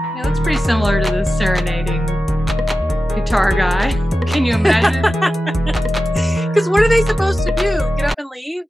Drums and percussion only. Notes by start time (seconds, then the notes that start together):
0.24 closed hi-hat
0.44 closed hi-hat
0.55 clap
0.65 closed hi-hat
0.85 closed hi-hat
1.05 clap, closed hi-hat
1.27 closed hi-hat
1.46 closed hi-hat
1.57 clap
1.67 closed hi-hat
1.87 closed hi-hat
2.08 closed hi-hat
2.28 closed hi-hat
2.48 clap, closed hi-hat
2.59 cross-stick
2.69 clap, closed hi-hat
2.90 closed hi-hat
3.10 closed hi-hat
3.30 closed hi-hat
3.37 closed hi-hat
3.44 closed hi-hat
3.51 closed hi-hat
3.71 closed hi-hat
3.81 clap
3.91 closed hi-hat
4.11 closed hi-hat
4.22 cross-stick
4.32 clap, closed hi-hat
4.53 closed hi-hat
4.73 closed hi-hat
4.83 clap
4.93 closed hi-hat
5.14 closed hi-hat
5.34 closed hi-hat
5.55 closed hi-hat
5.75 clap, closed hi-hat
5.82 cross-stick, closed hi-hat
5.89 closed hi-hat
5.95 clap, closed hi-hat
6.06 closed hi-hat
6.16 closed hi-hat
6.77 closed hi-hat
6.98 closed hi-hat
7.08 clap
7.18 closed hi-hat
7.38 closed hi-hat
7.49 cross-stick
7.58 clap, closed hi-hat
7.80 closed hi-hat
7.99 closed hi-hat
8.10 clap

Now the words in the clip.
yeah. That's pretty similar to the serenading guitar guy. Can you imagine? Because what are they supposed to do? Get up and leave?